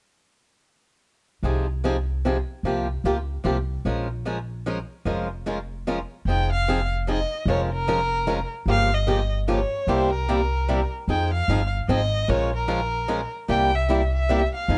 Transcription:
1.43 C2 C3 F3 C4 D#4 G#4
1.84 C3 F3 C4 D#4 G#4
2.25 C3 F3 C4 D#4 G#4
2.63 C2 C3 F3 A#3 F4 G4
3.04 C#2 C3 F3 A#3 F4 G4
3.44 C2 C3 F3 A#3 F4 G4
3.85 A#1 F3 G#3 C#4 F4 A#4
4.25 F3 G#3 C#4 F4 A#4
4.66 F3 G#3 C#4 F4 A#4
5.05 F1 F3 G#3 C#4 F4 A#4
5.46 F3 G#3 C#4 F4 A#4
5.87 F3 G#3 C#4 F4 A#4
6.25 F1 F3 C4 D#4 G5
6.30 G#4
6.53 F5
6.68 F3 C4 D#4 G#4
7.07 F3 C4 D#4 G#4 D#5
7.46 F1 F3 G#3 C#4 F4 A#4 C#5
7.73 A#4
7.88 F3 G#3 C#4 F4 A#4
8.27 F3 G#3 C#4 F4 A#4
8.66 G1 C#3 F3 A#3 F4 G4
8.71 F5
8.95 D#5
9.07 C#3 F3 A#3 F4 G4
9.48 C#3 F3 A#3 F4 G4 C#5
9.87 C2 C3 G3 A#3 E4 G4 C5
10.14 A#4
10.29 C3 G3 A#3 E4 G4
10.68 C3 G3 A#3 E4 G4
11.08 F2 F3 C4 D#4 G#4 G5
11.34 F5
11.48 G1 F3 C4 D#4 G#4
11.88 G#1 F3 C4 D#4 G#4 D#5
12.28 A#1 F3 G#3 C#4 F4 A#4 C#5
12.56 A#4
12.68 F3 G#3 C#4 F4 A#4
13.08 F3 G#3 C#4 F4 A#4
13.48 C2 C3 G3 A#3 E4 G4 G5
13.76 E5
13.89 C3 G3 A#3 E4 G4
14.15 E5
14.29 C3 G3 A#3 E4 G4
14.56 F5
14.68 F2 F3 C4 D#4 G#4

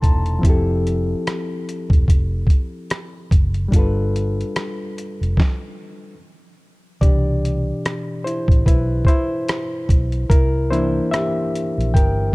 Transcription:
Already playing: C3 A#3 D4 D#4 E4 A4 C5 D5 E5 G5 A5 A#5 C6
0.02 E1 A5, kick, closed hi-hat
0.26 closed hi-hat
0.39 F3 C4
0.43 F1 E4 G4, kick, closed hi-hat
0.49 A4
0.87 closed hi-hat
1.27 cross-stick, closed hi-hat
1.69 closed hi-hat
1.90 E1, kick, closed hi-hat
2.08 F1, kick, closed hi-hat
2.47 kick, closed hi-hat
2.90 cross-stick, closed hi-hat
3.31 F#1, kick, closed hi-hat
3.54 closed hi-hat
3.68 G3 D4, kick
3.73 G1 F4 A4, closed hi-hat
3.79 B4
4.16 closed hi-hat
4.41 closed hi-hat
4.56 cross-stick, closed hi-hat
4.98 closed hi-hat
5.21 F1, closed hi-hat
5.37 kick, snare
7.01 C2 B2 E3 D4 G4 D5, kick, closed hi-hat
7.45 closed hi-hat
7.85 cross-stick, closed hi-hat
8.24 E4 C5, closed hi-hat
8.48 A1, kick, closed hi-hat
8.66 B1 E4 B4, kick, closed hi-hat
9.05 E4 C5, kick, closed hi-hat
9.48 cross-stick, closed hi-hat
9.89 B1, kick, closed hi-hat
10.12 closed hi-hat
10.30 C2 E4 A#4, kick, closed hi-hat
10.71 E3 A#3 D4 E4 C5, closed hi-hat
11.11 G4 E5, cross-stick, closed hi-hat
11.56 closed hi-hat
11.78 A#1, closed hi-hat
11.94 G1 A#4 G5, kick, closed hi-hat

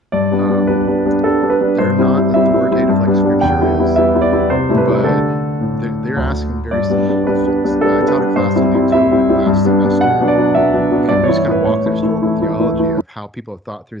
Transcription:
0.12 G2 D5
0.32 G3 B3 D4
0.49 G3 B3 D4
0.67 G3 B3 D4 B4
0.87 G3 B3 D4
1.05 G3 B3 D4
1.24 G3 B3 D4 A4
1.42 G3 B3 D4
1.50 B4
1.61 G3 B3 D4
1.78 G2 C5
1.98 G3 C4 E4
2.17 G3 C4 E4
2.34 G3 C4 E4 E5
2.53 G3 C4 E4
2.71 G3 C4 E4
2.89 G2
3.07 G3 B3 D4
3.25 G3 B3 D4
3.41 E2 G5
3.61 G3 B3 E4
3.79 G3 B3 E4
3.96 G3 B3 E4 E5
4.15 G3 B3 E4
4.22 D5
4.32 G3 B3 E4
4.50 C3 C5
4.69 G3 A3 E4
4.78 B4
4.88 G3 A3 E4
5.04 D3 A3 D4 A4
5.61 A2
6.16 D2
6.71 G2 D5
6.90 G3 B3 D4
7.09 G3 B3 D4
7.27 G3 B3 D4 B4
7.46 G3 B3 D4
7.64 G3 B3 D4
7.81 G3 B3 D4 A4
8.01 G3 B3 D4
8.08 B4
8.18 G3 B3 D4
8.36 G2 C5
8.56 G3 C4 E4
8.74 G3 C4 E4
8.92 G3 C4 E4 E5
9.11 G3 C4 E4
9.29 G3 C4 E4
9.46 G2
9.65 G3 B3 D4
9.85 G3 B3 D4
10.01 B2 F#5
10.21 F#3 B3 D4
10.28 D5
10.38 F#3 B3 D4
10.55 F#3 B3 D4 E5
10.74 F#3 B3 D4
10.92 F#3 B3 D4
11.09 G2 D5
11.24 C#5
11.28 E3 B3 E4
11.48 E3 B3 E4 B4
11.65 A2 C#5
11.85 E3 A3 E4
12.03 E3 A3 E4
12.22 E3 A3 E4
12.41 E3 A3 E4
12.60 E3 A3 E4
12.79 E3 A3 E4
12.97 E3 A3

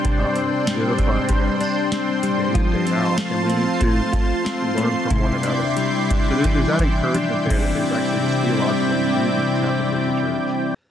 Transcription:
Already playing: G3 C4 D4 C5 G5 C6
0.05 C3 D4, kick, closed hi-hat
0.36 C4, closed hi-hat
0.67 G3, snare, closed hi-hat
0.98 C4, kick, closed hi-hat
1.29 G3, kick, closed hi-hat
1.61 D4, closed hi-hat
1.92 C4, snare, closed hi-hat
2.23 G3, closed hi-hat
2.54 F3 F4 A5 C6, kick, closed hi-hat
2.85 C4, closed hi-hat
3.17 A3, snare, closed hi-hat
3.49 C4, closed hi-hat
3.80 A3, kick, closed hi-hat
4.12 F4, kick, closed hi-hat
4.44 C4, snare, closed hi-hat
4.78 A3, closed hi-hat
5.10 C3 E4 D5 G5, kick, closed hi-hat
5.43 D4, closed hi-hat
5.77 G3, closed hi-hat
6.11 D4, kick, closed hi-hat
6.44 E3, kick, closed hi-hat
6.79 E4, kick, closed hi-hat
7.14 D4, closed hi-hat, high tom
7.46 C3 D5
7.50 C3 E3 G3 C4 E4 G5, kick, crash
7.57 D4 E4

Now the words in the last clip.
uh, vivifying us day in and day out, and we need to learn from one another. So there, there's that encouragement there that there's actually this theological movement that's happening with the church,